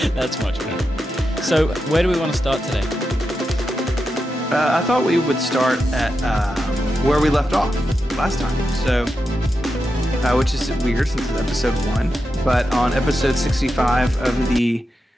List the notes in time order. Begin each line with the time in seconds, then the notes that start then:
Already playing: F3 B3 C4 D4 E4 F4 G4 A4 B4 E5, riser
0.03 A3, kick, snare, closed hi-hat
0.13 A3
0.22 A3, snare, closed hi-hat
0.27 closed hi-hat
0.32 E4, closed hi-hat
0.37 closed hi-hat
0.41 A3 C4 E4 F4 A4 E5, kick, snare, closed hi-hat
0.52 E4
0.61 A3, snare, closed hi-hat
0.71 C4 F4 C5
0.80 A3, kick, snare, closed hi-hat
0.90 A3
0.99 A3, snare, closed hi-hat
1.04 closed hi-hat
1.09 E4, closed hi-hat
1.14 closed hi-hat
1.18 E3 A3 C4 E4 A4 B4 E5, kick, snare, closed hi-hat
1.28 E4
1.38 A3, snare, closed hi-hat
1.48 C4 E4 C5
1.57 A3, kick, snare, closed hi-hat
1.67 A3
1.76 A3, snare, closed hi-hat
1.81 closed hi-hat
1.86 E4, closed hi-hat
1.91 closed hi-hat
1.95 A3 C4 E4 A4 E5, kick, snare, closed hi-hat
2.05 E4
2.15 A3, snare, closed hi-hat
2.25 C4 E4 C5
2.34 A3, kick, snare, closed hi-hat
2.44 A3
2.53 A3, snare, closed hi-hat
2.58 closed hi-hat
2.63 E4, closed hi-hat
2.68 closed hi-hat
2.72 G3 A3 C4 E4 A4 E5, kick, snare, closed hi-hat
2.82 E4, snare
2.92 A3, snare, closed hi-hat
3.02 C4 E4 C5, snare
3.11 A3 C4 E4 A4 E5, kick, snare, closed hi-hat
3.21 E4, snare
3.30 A3, snare, closed hi-hat
3.35 closed hi-hat
3.40 C4 E4 C5, snare, closed hi-hat
3.45 closed hi-hat
3.49 A3 C4 E4 A4 E5, kick, snare, closed hi-hat
3.59 E4, snare
3.68 A3, snare, closed hi-hat
3.78 C4 E4 C5, snare
3.88 A3 C4 E4 A4 E5, kick, snare, closed hi-hat
3.98 E4, snare
4.07 A3, snare, closed hi-hat
4.12 closed hi-hat
4.17 C4 E4 C5, snare, closed hi-hat
4.22 closed hi-hat
4.26 B3 E4 A4 E5
4.45 B3 E4 A4 E5
4.65 B3 E4 A4 E5
4.84 B3 E4 A4 E5
5.03 B3 E4 A4 E5
5.22 B3 E4 A4 E5
5.42 B3 E4 A4 E5
5.52 snare
5.61 B3 E4 A4 E5, snare
5.71 snare
5.80 F1 A3 C4 E4 F4 A4 E5, kick, closed hi-hat, crash, impact
5.90 E4
5.99 A3, kick, snare, closed hi-hat
6.09 C4 F4 C5
6.19 A3, closed hi-hat
6.29 A3
6.38 A3, kick, closed hi-hat
6.41 closed hi-hat
6.44 E4, closed hi-hat
6.57 A3, snare, closed hi-hat
6.67 C4 F4 C5
6.76 F1 A3 C4 E4 F4 A4 G5, closed hi-hat
6.86 F1 A3 C4 E4 F4 A4 G5
6.96 A3, closed hi-hat
7.06 C4 E4 C5
7.15 A3, closed hi-hat
7.18 closed hi-hat
7.21 F4, closed hi-hat
7.34 E1 C4 E4 G4 B4 C5 E5, kick, closed hi-hat
7.44 B3
7.53 B3, snare, closed hi-hat
7.63 A3 E4 A4
7.72 B3, closed hi-hat
7.82 G4
7.92 B3, kick, closed hi-hat
7.95 closed hi-hat
7.98 B3, closed hi-hat
8.11 B3, snare, closed hi-hat
8.21 G3 E4 G4
8.30 E1 B3 C4 E4 G4 B4 A5, closed hi-hat
8.40 E1 C4 E4 G4 B4 A5, snare
8.49 B3, closed hi-hat
8.59 G3 B3 G4
8.69 B3, closed hi-hat
8.72 closed hi-hat
8.75 E4, closed hi-hat
8.88 A1 A3 C4 E4 G4 A4 E5, kick, closed hi-hat
8.98 G4
9.07 A3, kick, snare, closed hi-hat
9.17 A3 C4 C5
9.26 A3, closed hi-hat
9.36 E4
9.45 A3, kick, closed hi-hat
9.49 closed hi-hat
9.52 G4, closed hi-hat
9.65 A3, snare, closed hi-hat
9.75 A3 B3 B4
9.84 A1 A3 C4 E4 G4 A4 A5, closed hi-hat
9.94 A1 C4 E4 G4 A4 A5
10.03 A3, closed hi-hat
10.13 B3 G4 B4
10.22 A3, closed hi-hat
10.26 closed hi-hat
10.29 A3, closed hi-hat
10.41 E1 B3 D4 E4 G4 B4 E5 G5, kick, closed hi-hat
10.52 E4
10.61 B3, snare, closed hi-hat
10.71 E4 G4 E5
10.80 B3, closed hi-hat
10.90 B3
10.99 B3, kick, closed hi-hat
11.03 closed hi-hat
11.06 E4, closed hi-hat
11.19 B3, snare, closed hi-hat
11.29 E4 G4 E5
11.38 E1 D4 E4 G4 B4 A5, closed hi-hat
11.48 E1 D4 E4 G4 B4 A5, snare
11.57 B4, closed hi-hat
11.67 E4 G4 G5
11.76 G4, closed hi-hat
11.80 closed hi-hat
11.83 E4, closed hi-hat
11.95 F1 A3 C4 E4 F4 A4 E5, kick, closed hi-hat
12.06 A3
12.15 A3, kick, snare, closed hi-hat
12.25 C4 F4 C5
12.34 A3, closed hi-hat
12.44 A3
12.53 A3, kick, closed hi-hat
12.57 closed hi-hat
12.60 A3, closed hi-hat
12.72 A3, snare, closed hi-hat
12.82 C4 F4 C5
12.92 F1 A3 C4 E4 F4 A4 G5, closed hi-hat
13.02 F1 A3 C4 E4 F4 A4 G5
13.11 A3, closed hi-hat
13.21 A3 C4 C5
13.30 A3, closed hi-hat
13.33 closed hi-hat
13.36 F4, closed hi-hat
13.49 E1 B3 C4 E4 G4 B4 C5 E5, kick, closed hi-hat
13.59 B3
13.68 B3, snare, closed hi-hat
13.78 A3 B3 A4
13.88 B3, closed hi-hat
13.98 G4
14.07 B3, kick, closed hi-hat
14.10 closed hi-hat
14.13 B3, closed hi-hat
14.26 B3, snare, closed hi-hat
14.36 G3 B3 G4
14.45 E1 B3 C4 E4 G4 B4 A5, closed hi-hat
14.55 C4 E4 G4 B4 A5